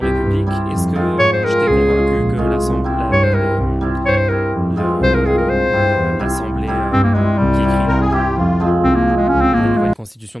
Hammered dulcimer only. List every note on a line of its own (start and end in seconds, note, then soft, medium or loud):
0.00 0.45 G3 medium
0.00 0.11 C4 medium
0.00 0.12 E4 medium
0.47 0.76 G3 medium
0.47 0.59 C4 medium
0.47 0.59 E4 medium
0.94 1.41 G#3 medium
0.94 1.07 C4 medium
0.94 1.07 F4 loud
1.42 1.71 G#3 medium
1.42 1.55 C4 medium
1.42 1.55 F4 medium
1.89 2.36 G#3 medium
1.89 2.02 C#4 medium
1.89 2.03 F4 medium
2.37 2.67 G#3 medium
2.37 2.50 C#4 medium
2.37 2.50 F4 medium
2.84 3.31 G3 medium
2.84 2.97 C4 medium
2.84 2.98 E4 medium
3.32 3.63 G3 medium
3.32 3.45 C4 medium
3.32 3.46 E4 medium
3.81 4.27 G3 medium
3.81 3.94 C4 medium
3.81 3.94 E4 medium
4.28 4.58 G3 medium
4.28 4.41 C4 medium
4.28 4.42 E4 medium
4.76 5.24 G#3 medium
4.76 4.89 C4 medium
4.76 4.89 F4 loud
5.25 5.54 G#3 medium
5.25 5.38 C4 medium
5.25 5.38 F4 medium
5.73 6.18 G3 medium
5.73 5.85 C4 medium
5.73 5.86 E4 medium
6.19 6.50 G3 medium
6.19 6.32 C4 medium
6.19 6.33 E4 loud
6.67 7.14 G3 loud
6.67 6.80 C4 medium
6.67 6.81 E4 loud
7.15 7.45 G3 medium
7.15 7.28 C4 medium
7.15 7.28 E4 medium
7.63 8.10 G3 medium
7.63 7.76 C4 medium
7.63 7.76 E4 medium
8.11 8.41 G3 medium
8.11 8.24 C4 medium
8.11 8.24 E4 loud
8.60 9.07 F3 medium
8.60 9.08 G#3 medium
8.60 8.72 C4 medium
9.08 9.37 F3 medium
9.08 9.37 G#3 medium
9.08 9.21 C4 medium
9.56 9.93 F3 medium
9.56 9.93 G#3 medium
9.56 9.69 C#4 medium